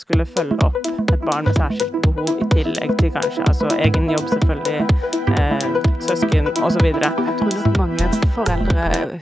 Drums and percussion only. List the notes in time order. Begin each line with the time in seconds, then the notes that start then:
0.13 kick
0.37 closed hi-hat
0.51 high conga
0.61 kick
0.84 closed hi-hat
0.98 high conga
1.08 kick
1.32 closed hi-hat
1.46 mid tom
1.56 kick
1.70 high conga
1.80 closed hi-hat
2.04 kick
2.27 closed hi-hat
2.41 high conga
2.51 kick
2.75 closed hi-hat
2.89 high conga
2.99 kick
3.22 closed hi-hat
3.46 kick
3.60 high conga
3.70 closed hi-hat
3.84 mid tom, high conga
3.94 kick
4.18 closed hi-hat
4.32 high conga
4.42 kick
4.65 closed hi-hat
4.80 high conga
4.89 kick
5.13 closed hi-hat
5.27 mid tom
5.37 kick
5.51 high conga
5.61 closed hi-hat
5.84 kick
6.08 closed hi-hat
6.22 high conga
6.32 kick
6.56 closed hi-hat
6.70 high conga
6.80 kick
7.03 closed hi-hat
7.41 high conga
7.51 closed hi-hat
7.65 mid tom, high conga
7.75 kick, cross-stick
7.99 closed hi-hat
8.13 high conga, cabasa
8.22 kick
8.46 cross-stick, closed hi-hat, mid tom, cabasa
8.60 high conga
8.70 kick
8.94 closed hi-hat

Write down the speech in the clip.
skulle følge opp et barn med særskilte behov, i tillegg til kanskje altså egen jobb, selvfølgelig, søsken, og så videre. Jeg tror nok mange foreldre